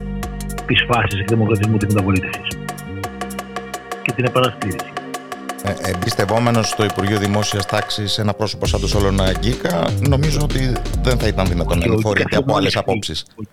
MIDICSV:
0, 0, Header, 1, 5, 480
1, 0, Start_track
1, 0, Key_signature, -2, "minor"
1, 0, Tempo, 350877
1, 316, Time_signature, 4, 2, 24, 8
1, 16166, End_track
2, 0, Start_track
2, 0, Title_t, "Ambient pad"
2, 0, Program_c, 0, 92
2, 0, Note_on_c, 0, 55, 83
2, 0, Note_on_c, 0, 67, 76
2, 0, Note_on_c, 0, 70, 78
2, 0, Note_on_c, 0, 77, 81
2, 4153, Note_on_c, 0, 60, 83
2, 4154, Note_off_c, 0, 67, 0
2, 4156, Note_off_c, 0, 55, 0
2, 4329, Note_on_c, 0, 67, 87
2, 4425, Note_on_c, 0, 74, 76
2, 5060, Note_off_c, 0, 77, 0
2, 5225, Note_on_c, 0, 75, 80
2, 6037, Note_off_c, 0, 70, 0
2, 7974, Note_on_c, 0, 72, 82
2, 8125, Note_off_c, 0, 74, 0
2, 11832, Note_on_c, 0, 55, 88
2, 11836, Note_off_c, 0, 75, 0
2, 12550, Note_off_c, 0, 60, 0
2, 13095, Note_on_c, 0, 70, 78
2, 13240, Note_on_c, 0, 77, 90
2, 13332, Note_off_c, 0, 72, 0
2, 16166, Note_off_c, 0, 55, 0
2, 16166, Note_off_c, 0, 67, 0
2, 16166, Note_off_c, 0, 70, 0
2, 16166, Note_off_c, 0, 77, 0
2, 16166, End_track
3, 0, Start_track
3, 0, Title_t, "Synth texture"
3, 0, Program_c, 1, 99
3, 0, Note_on_c, 1, 70, 88
3, 10876, Note_off_c, 1, 70, 0
3, 16166, End_track
4, 0, Start_track
4, 0, Title_t, "808-style bass"
4, 0, Program_c, 2, 38
4, 0, Note_on_c, 2, 31, 100
4, 302, Note_off_c, 2, 31, 0
4, 314, Note_on_c, 2, 31, 101
4, 1500, Note_off_c, 2, 31, 0
4, 1998, Note_on_c, 2, 43, 101
4, 2462, Note_off_c, 2, 43, 0
4, 2474, Note_on_c, 2, 26, 85
4, 3421, Note_off_c, 2, 26, 0
4, 3432, Note_on_c, 2, 31, 106
4, 3911, Note_on_c, 2, 43, 100
4, 3932, Note_off_c, 2, 31, 0
4, 4135, Note_off_c, 2, 43, 0
4, 4152, Note_on_c, 2, 36, 96
4, 5340, Note_off_c, 2, 36, 0
4, 5834, Note_on_c, 2, 31, 104
4, 6301, Note_off_c, 2, 31, 0
4, 6315, Note_on_c, 2, 31, 88
4, 7261, Note_off_c, 2, 31, 0
4, 7273, Note_on_c, 2, 36, 106
4, 7980, Note_off_c, 2, 36, 0
4, 7994, Note_on_c, 2, 36, 99
4, 9181, Note_off_c, 2, 36, 0
4, 9675, Note_on_c, 2, 31, 103
4, 10141, Note_off_c, 2, 31, 0
4, 10152, Note_on_c, 2, 31, 91
4, 10874, Note_off_c, 2, 31, 0
4, 11835, Note_on_c, 2, 31, 97
4, 13021, Note_off_c, 2, 31, 0
4, 13516, Note_on_c, 2, 43, 106
4, 13982, Note_off_c, 2, 43, 0
4, 13994, Note_on_c, 2, 26, 87
4, 14940, Note_off_c, 2, 26, 0
4, 14957, Note_on_c, 2, 31, 108
4, 15662, Note_off_c, 2, 31, 0
4, 15675, Note_on_c, 2, 31, 95
4, 16166, Note_off_c, 2, 31, 0
4, 16166, End_track
5, 0, Start_track
5, 0, Title_t, "Drums"
5, 313, Note_on_c, 9, 38, 60
5, 313, Note_on_c, 9, 42, 80
5, 315, Note_on_c, 9, 36, 104
5, 450, Note_off_c, 9, 38, 0
5, 450, Note_off_c, 9, 42, 0
5, 452, Note_off_c, 9, 36, 0
5, 554, Note_on_c, 9, 42, 38
5, 682, Note_on_c, 9, 82, 64
5, 691, Note_off_c, 9, 42, 0
5, 795, Note_on_c, 9, 36, 101
5, 795, Note_on_c, 9, 38, 60
5, 795, Note_on_c, 9, 42, 68
5, 819, Note_off_c, 9, 82, 0
5, 931, Note_off_c, 9, 36, 0
5, 932, Note_off_c, 9, 38, 0
5, 932, Note_off_c, 9, 42, 0
5, 1275, Note_on_c, 9, 36, 100
5, 1275, Note_on_c, 9, 38, 64
5, 1275, Note_on_c, 9, 42, 83
5, 1412, Note_off_c, 9, 36, 0
5, 1412, Note_off_c, 9, 38, 0
5, 1412, Note_off_c, 9, 42, 0
5, 1516, Note_on_c, 9, 42, 38
5, 1653, Note_off_c, 9, 42, 0
5, 1755, Note_on_c, 9, 36, 94
5, 1755, Note_on_c, 9, 38, 64
5, 1755, Note_on_c, 9, 42, 70
5, 1892, Note_off_c, 9, 36, 0
5, 1892, Note_off_c, 9, 38, 0
5, 1892, Note_off_c, 9, 42, 0
5, 2124, Note_on_c, 9, 82, 35
5, 2234, Note_on_c, 9, 36, 103
5, 2234, Note_on_c, 9, 38, 63
5, 2234, Note_on_c, 9, 42, 76
5, 2260, Note_off_c, 9, 82, 0
5, 2371, Note_off_c, 9, 36, 0
5, 2371, Note_off_c, 9, 38, 0
5, 2371, Note_off_c, 9, 42, 0
5, 2475, Note_on_c, 9, 42, 36
5, 2604, Note_on_c, 9, 82, 61
5, 2612, Note_off_c, 9, 42, 0
5, 2714, Note_on_c, 9, 36, 104
5, 2714, Note_on_c, 9, 38, 71
5, 2714, Note_on_c, 9, 42, 66
5, 2740, Note_off_c, 9, 82, 0
5, 2851, Note_off_c, 9, 36, 0
5, 2851, Note_off_c, 9, 38, 0
5, 2851, Note_off_c, 9, 42, 0
5, 2955, Note_on_c, 9, 42, 34
5, 3092, Note_off_c, 9, 42, 0
5, 3193, Note_on_c, 9, 36, 100
5, 3195, Note_on_c, 9, 38, 70
5, 3195, Note_on_c, 9, 42, 83
5, 3195, Note_on_c, 9, 82, 37
5, 3330, Note_off_c, 9, 36, 0
5, 3332, Note_off_c, 9, 38, 0
5, 3332, Note_off_c, 9, 42, 0
5, 3332, Note_off_c, 9, 82, 0
5, 3435, Note_on_c, 9, 42, 37
5, 3572, Note_off_c, 9, 42, 0
5, 3673, Note_on_c, 9, 36, 95
5, 3675, Note_on_c, 9, 38, 72
5, 3675, Note_on_c, 9, 42, 65
5, 3802, Note_on_c, 9, 82, 64
5, 3810, Note_off_c, 9, 36, 0
5, 3812, Note_off_c, 9, 38, 0
5, 3812, Note_off_c, 9, 42, 0
5, 3939, Note_off_c, 9, 82, 0
5, 4153, Note_on_c, 9, 36, 106
5, 4156, Note_on_c, 9, 38, 71
5, 4156, Note_on_c, 9, 42, 70
5, 4289, Note_off_c, 9, 36, 0
5, 4292, Note_off_c, 9, 38, 0
5, 4292, Note_off_c, 9, 42, 0
5, 4395, Note_on_c, 9, 38, 72
5, 4395, Note_on_c, 9, 42, 33
5, 4522, Note_on_c, 9, 82, 63
5, 4531, Note_off_c, 9, 38, 0
5, 4531, Note_off_c, 9, 42, 0
5, 4632, Note_on_c, 9, 36, 99
5, 4635, Note_on_c, 9, 38, 76
5, 4635, Note_on_c, 9, 42, 67
5, 4659, Note_off_c, 9, 82, 0
5, 4769, Note_off_c, 9, 36, 0
5, 4771, Note_off_c, 9, 38, 0
5, 4771, Note_off_c, 9, 42, 0
5, 4874, Note_on_c, 9, 38, 73
5, 5011, Note_off_c, 9, 38, 0
5, 5112, Note_on_c, 9, 36, 100
5, 5116, Note_on_c, 9, 38, 83
5, 5116, Note_on_c, 9, 42, 79
5, 5248, Note_off_c, 9, 36, 0
5, 5252, Note_off_c, 9, 38, 0
5, 5252, Note_off_c, 9, 42, 0
5, 5356, Note_on_c, 9, 38, 85
5, 5356, Note_on_c, 9, 42, 36
5, 5493, Note_off_c, 9, 38, 0
5, 5493, Note_off_c, 9, 42, 0
5, 5592, Note_on_c, 9, 36, 91
5, 5596, Note_on_c, 9, 38, 79
5, 5596, Note_on_c, 9, 42, 63
5, 5729, Note_off_c, 9, 36, 0
5, 5733, Note_off_c, 9, 38, 0
5, 5733, Note_off_c, 9, 42, 0
5, 5837, Note_on_c, 9, 38, 81
5, 5963, Note_on_c, 9, 82, 37
5, 5974, Note_off_c, 9, 38, 0
5, 6071, Note_on_c, 9, 36, 107
5, 6075, Note_on_c, 9, 38, 83
5, 6075, Note_on_c, 9, 42, 72
5, 6100, Note_off_c, 9, 82, 0
5, 6208, Note_off_c, 9, 36, 0
5, 6212, Note_off_c, 9, 38, 0
5, 6212, Note_off_c, 9, 42, 0
5, 6316, Note_on_c, 9, 38, 81
5, 6316, Note_on_c, 9, 42, 36
5, 6446, Note_on_c, 9, 82, 68
5, 6453, Note_off_c, 9, 38, 0
5, 6453, Note_off_c, 9, 42, 0
5, 6552, Note_on_c, 9, 36, 99
5, 6559, Note_on_c, 9, 38, 90
5, 6559, Note_on_c, 9, 42, 68
5, 6582, Note_off_c, 9, 82, 0
5, 6689, Note_off_c, 9, 36, 0
5, 6696, Note_off_c, 9, 38, 0
5, 6696, Note_off_c, 9, 42, 0
5, 6795, Note_on_c, 9, 38, 80
5, 6932, Note_off_c, 9, 38, 0
5, 7032, Note_on_c, 9, 36, 101
5, 7036, Note_on_c, 9, 38, 94
5, 7036, Note_on_c, 9, 42, 82
5, 7036, Note_on_c, 9, 82, 41
5, 7169, Note_off_c, 9, 36, 0
5, 7173, Note_off_c, 9, 38, 0
5, 7173, Note_off_c, 9, 42, 0
5, 7173, Note_off_c, 9, 82, 0
5, 7276, Note_on_c, 9, 38, 95
5, 7276, Note_on_c, 9, 42, 36
5, 7413, Note_off_c, 9, 38, 0
5, 7413, Note_off_c, 9, 42, 0
5, 7513, Note_on_c, 9, 36, 95
5, 7515, Note_on_c, 9, 38, 90
5, 7515, Note_on_c, 9, 42, 62
5, 7646, Note_on_c, 9, 82, 73
5, 7650, Note_off_c, 9, 36, 0
5, 7652, Note_off_c, 9, 38, 0
5, 7652, Note_off_c, 9, 42, 0
5, 7758, Note_on_c, 9, 38, 91
5, 7783, Note_off_c, 9, 82, 0
5, 7894, Note_off_c, 9, 38, 0
5, 7993, Note_on_c, 9, 36, 99
5, 7997, Note_on_c, 9, 38, 91
5, 7997, Note_on_c, 9, 42, 74
5, 8126, Note_off_c, 9, 38, 0
5, 8126, Note_on_c, 9, 38, 79
5, 8130, Note_off_c, 9, 36, 0
5, 8133, Note_off_c, 9, 42, 0
5, 8239, Note_off_c, 9, 38, 0
5, 8239, Note_on_c, 9, 38, 96
5, 8239, Note_on_c, 9, 42, 37
5, 8365, Note_off_c, 9, 38, 0
5, 8365, Note_on_c, 9, 38, 86
5, 8365, Note_on_c, 9, 82, 69
5, 8375, Note_off_c, 9, 42, 0
5, 8473, Note_on_c, 9, 36, 101
5, 8476, Note_off_c, 9, 38, 0
5, 8476, Note_on_c, 9, 38, 101
5, 8476, Note_on_c, 9, 42, 63
5, 8501, Note_off_c, 9, 82, 0
5, 8601, Note_off_c, 9, 38, 0
5, 8601, Note_on_c, 9, 38, 82
5, 8609, Note_off_c, 9, 36, 0
5, 8613, Note_off_c, 9, 42, 0
5, 8715, Note_off_c, 9, 38, 0
5, 8715, Note_on_c, 9, 38, 97
5, 8842, Note_off_c, 9, 38, 0
5, 8842, Note_on_c, 9, 38, 86
5, 8953, Note_on_c, 9, 36, 101
5, 8954, Note_off_c, 9, 38, 0
5, 8954, Note_on_c, 9, 38, 101
5, 8954, Note_on_c, 9, 42, 83
5, 9084, Note_off_c, 9, 38, 0
5, 9084, Note_on_c, 9, 38, 82
5, 9090, Note_off_c, 9, 36, 0
5, 9090, Note_off_c, 9, 42, 0
5, 9197, Note_off_c, 9, 38, 0
5, 9197, Note_on_c, 9, 38, 98
5, 9197, Note_on_c, 9, 42, 35
5, 9322, Note_off_c, 9, 38, 0
5, 9322, Note_on_c, 9, 38, 87
5, 9334, Note_off_c, 9, 42, 0
5, 9433, Note_off_c, 9, 38, 0
5, 9433, Note_on_c, 9, 36, 96
5, 9433, Note_on_c, 9, 38, 104
5, 9433, Note_on_c, 9, 42, 69
5, 9562, Note_off_c, 9, 38, 0
5, 9562, Note_on_c, 9, 38, 90
5, 9569, Note_off_c, 9, 36, 0
5, 9570, Note_off_c, 9, 42, 0
5, 9673, Note_off_c, 9, 38, 0
5, 9673, Note_on_c, 9, 38, 101
5, 9803, Note_off_c, 9, 38, 0
5, 9803, Note_on_c, 9, 38, 91
5, 9803, Note_on_c, 9, 82, 39
5, 9911, Note_on_c, 9, 36, 102
5, 9913, Note_off_c, 9, 38, 0
5, 9913, Note_on_c, 9, 38, 98
5, 9913, Note_on_c, 9, 42, 83
5, 9939, Note_off_c, 9, 82, 0
5, 10042, Note_off_c, 9, 38, 0
5, 10042, Note_on_c, 9, 38, 88
5, 10048, Note_off_c, 9, 36, 0
5, 10050, Note_off_c, 9, 42, 0
5, 10155, Note_off_c, 9, 38, 0
5, 10155, Note_on_c, 9, 38, 104
5, 10155, Note_on_c, 9, 42, 37
5, 10281, Note_off_c, 9, 38, 0
5, 10281, Note_on_c, 9, 38, 91
5, 10281, Note_on_c, 9, 82, 70
5, 10292, Note_off_c, 9, 42, 0
5, 10391, Note_on_c, 9, 36, 104
5, 10392, Note_off_c, 9, 38, 0
5, 10392, Note_on_c, 9, 38, 104
5, 10392, Note_on_c, 9, 42, 68
5, 10418, Note_off_c, 9, 82, 0
5, 10522, Note_off_c, 9, 38, 0
5, 10522, Note_on_c, 9, 38, 90
5, 10528, Note_off_c, 9, 36, 0
5, 10529, Note_off_c, 9, 42, 0
5, 10635, Note_off_c, 9, 38, 0
5, 10635, Note_on_c, 9, 38, 106
5, 10635, Note_on_c, 9, 42, 38
5, 10698, Note_off_c, 9, 38, 0
5, 10698, Note_on_c, 9, 38, 94
5, 10772, Note_off_c, 9, 42, 0
5, 10835, Note_off_c, 9, 38, 0
5, 11833, Note_on_c, 9, 36, 126
5, 11836, Note_on_c, 9, 42, 79
5, 11836, Note_on_c, 9, 49, 105
5, 11970, Note_off_c, 9, 36, 0
5, 11973, Note_off_c, 9, 42, 0
5, 11973, Note_off_c, 9, 49, 0
5, 12203, Note_on_c, 9, 36, 112
5, 12205, Note_on_c, 9, 40, 55
5, 12205, Note_on_c, 9, 82, 66
5, 12314, Note_on_c, 9, 42, 73
5, 12339, Note_off_c, 9, 36, 0
5, 12342, Note_off_c, 9, 40, 0
5, 12342, Note_off_c, 9, 82, 0
5, 12451, Note_off_c, 9, 42, 0
5, 12556, Note_on_c, 9, 42, 38
5, 12680, Note_on_c, 9, 40, 85
5, 12692, Note_off_c, 9, 42, 0
5, 12793, Note_on_c, 9, 38, 127
5, 12793, Note_on_c, 9, 42, 91
5, 12817, Note_off_c, 9, 40, 0
5, 12930, Note_off_c, 9, 38, 0
5, 12930, Note_off_c, 9, 42, 0
5, 13032, Note_on_c, 9, 40, 56
5, 13032, Note_on_c, 9, 42, 40
5, 13169, Note_off_c, 9, 40, 0
5, 13169, Note_off_c, 9, 42, 0
5, 13271, Note_on_c, 9, 42, 73
5, 13408, Note_off_c, 9, 42, 0
5, 13514, Note_on_c, 9, 40, 52
5, 13644, Note_on_c, 9, 82, 37
5, 13651, Note_off_c, 9, 40, 0
5, 13752, Note_on_c, 9, 42, 82
5, 13756, Note_on_c, 9, 36, 126
5, 13780, Note_off_c, 9, 82, 0
5, 13889, Note_off_c, 9, 42, 0
5, 13893, Note_off_c, 9, 36, 0
5, 13996, Note_on_c, 9, 40, 83
5, 14120, Note_on_c, 9, 82, 65
5, 14133, Note_off_c, 9, 40, 0
5, 14233, Note_on_c, 9, 42, 74
5, 14257, Note_off_c, 9, 82, 0
5, 14365, Note_on_c, 9, 40, 53
5, 14370, Note_off_c, 9, 42, 0
5, 14476, Note_on_c, 9, 42, 38
5, 14502, Note_off_c, 9, 40, 0
5, 14613, Note_off_c, 9, 42, 0
5, 14717, Note_on_c, 9, 38, 127
5, 14717, Note_on_c, 9, 42, 87
5, 14717, Note_on_c, 9, 82, 38
5, 14846, Note_on_c, 9, 40, 54
5, 14854, Note_off_c, 9, 38, 0
5, 14854, Note_off_c, 9, 42, 0
5, 14854, Note_off_c, 9, 82, 0
5, 14959, Note_on_c, 9, 42, 39
5, 14983, Note_off_c, 9, 40, 0
5, 15096, Note_off_c, 9, 42, 0
5, 15199, Note_on_c, 9, 42, 73
5, 15324, Note_on_c, 9, 36, 120
5, 15327, Note_on_c, 9, 40, 83
5, 15327, Note_on_c, 9, 82, 65
5, 15336, Note_off_c, 9, 42, 0
5, 15460, Note_off_c, 9, 36, 0
5, 15464, Note_off_c, 9, 40, 0
5, 15464, Note_off_c, 9, 82, 0
5, 15675, Note_on_c, 9, 36, 127
5, 15681, Note_on_c, 9, 40, 52
5, 15681, Note_on_c, 9, 42, 79
5, 15811, Note_off_c, 9, 36, 0
5, 15818, Note_off_c, 9, 40, 0
5, 15818, Note_off_c, 9, 42, 0
5, 16043, Note_on_c, 9, 36, 113
5, 16049, Note_on_c, 9, 82, 66
5, 16166, Note_off_c, 9, 36, 0
5, 16166, Note_off_c, 9, 82, 0
5, 16166, End_track
0, 0, End_of_file